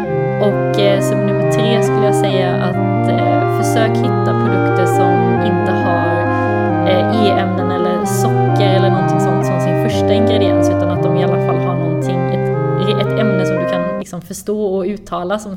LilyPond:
<<
  \new Staff \with { instrumentName = "Clarinet" } { \time 3/4 \key c \minor \tempo 4 = 66 c''4 ees''4 g''8 ees''8 | f''4. r8 g''4 | aes''4. g''8 f''8 r8 | g''4. ees''8 d''4 |
d''4 c''4 ees''4 | }
  \new Staff \with { instrumentName = "Tenor saxophone" } { \time 3/4 \key c \minor g'8 f'8 ees'8 g'4 r8 | d'8 f'8 g'8 aes'8 bes'8 g'8 | f'8 ees'8 f'8 ees'8 f'8 aes'8 | g'8 f'8 ees'8 g'8 g'8 f'8 |
g'4 g'8 aes'8 bes'8 c''8 | }
  \new Staff \with { instrumentName = "Alto saxophone" } { \time 3/4 \key c \minor ees16 g16 c'16 ees'16 c'16 g16 ees16 g16 c'16 ees'16 c'16 g16 | g16 bes16 d'16 g'16 d'16 bes16 g16 bes16 d'16 g'16 d'16 bes16 | f16 aes16 c'16 f'16 c'16 aes16 f16 aes16 c'16 f'16 c'16 aes16 | g16 b16 d'16 f'16 ees16 g16 c'16 ees'16 g16 b16 d'16 f'16 |
ees16 g16 c'16 ees'16 c'16 g16 ees16 g16 c'16 ees'16 c'16 g16 | }
  \new Staff \with { instrumentName = "Bass clarinet" } { \clef bass \time 3/4 \key c \minor c2. | bes,2. | aes,2~ aes,8 r8 | b,4 c4 g,4 |
c2~ c8 r8 | }
>>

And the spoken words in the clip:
Och eh, som nummer tre skulle jag säga att eh, försök hitta produkter som inte har eh, E-ämnen eller socker eller någonting sånt som sin första ingrediens utan att de i alla fall har någonting, ett, ett ämne som du kan liksom förstå och uttala som